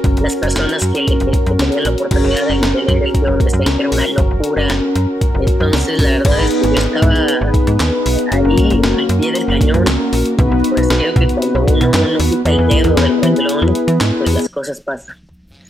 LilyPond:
<<
  \new Staff \with { instrumentName = "Analog polysynth" } { \time 4/4 \key fis \mixolydian \tempo 4 = 116 <cis' fis' ais'>1 | <cis' fis' ais'>1~ | <cis' fis' ais'>1 | <b dis' gis' b'>1 |
<ais cis' fis' ais'>1 | <b dis' fis' b'>1 | <b e' gis' b'>1 | }
  \new Staff \with { instrumentName = "FM bass" } { \clef bass \time 4/4 \key fis \mixolydian fis,,16 fis,,16 r16 fis,,16 fis,,16 r16 fis,16 r8 fis,,16 r16 fis,16 cis,16 r16 ais,,16 r16 | fis,,16 fis,,16 r16 fis,,16 fis,,16 r16 fis,16 r8 fis,,16 r16 fis,16 cis,16 r16 ais,,16 r16 | fis,,16 fis,,16 r16 fis,,16 fis,,16 r16 fis,16 r8 fis,,16 r16 fis,16 cis,16 r16 ais,,16 r16 | gis,,16 gis,,16 r16 gis,,16 gis,,16 r16 gis,16 r8 gis,,16 r16 gis,16 dis,16 r16 b,,16 r16 |
fis,,16 fis,,16 r16 fis,,16 fis,,16 r16 fis,16 r8 fis,,16 r16 fis,16 cis,16 r16 ais,,16 r16 | b,,16 b,,16 r16 b,,16 b,,16 r16 b,16 r8 b,,16 r16 b,16 fis,16 r16 dis,16 r16 | e,16 e,16 r16 e,16 e,16 r16 e16 r8 e,16 r16 e16 gis,16 r16 e,16 r16 | }
  \new DrumStaff \with { instrumentName = "Drums" } \drummode { \time 4/4 <hh bd>16 hh16 hh16 hh16 <hh sn>16 hh16 hh16 hh16 <hh bd>16 hh16 <hh bd>16 hh16 <hh sn>16 hh16 hh16 hh16 | <cymc hh bd>8 hh8 <hh sn>8 <hh bd>8 <hh bd>8 <hh bd>8 <hh sn>8 hho8 | <hh bd>8 hh8 <hh sn>8 hh8 <hh bd>8 <hh bd>8 <hh sn>8 <hho bd>8 | <cymc hh bd>8 hh16 hh16 <hh sn>8 <hh bd>16 hh16 hh8 <hh bd>16 hh16 <hc hh sn>8 hho16 hh16 |
hh8 <hh bd>16 hh16 <hh sn>8 hh16 hh16 hh8 <hh bd>16 hh16 <hc hh sn>8 hho16 hh16 | <hh bd>8 hh16 hh16 <hh sn>8 <hh bd>16 hh16 hh8 <hh bd>16 hh16 <hc hh sn>8 hho16 hh16 | hh8 <hh bd>16 hh16 <hh sn>8 hh16 hh16 hh8 hh16 hh16 <hc hh sn>8 hho16 hh16 | }
>>